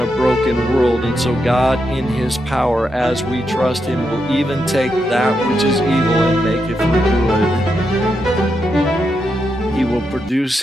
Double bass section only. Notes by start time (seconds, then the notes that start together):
0.08 C2
0.55 D2
1.03 E1
1.51 C2
2.01 D2
3.01 G1
3.49 F#1
3.97 G1
4.91 A1
5.38 G#1
5.86 A1
6.81 C2
7.28 F#1
7.76 B1
8.24 E2
8.73 D2
9.22 C2
9.72 D2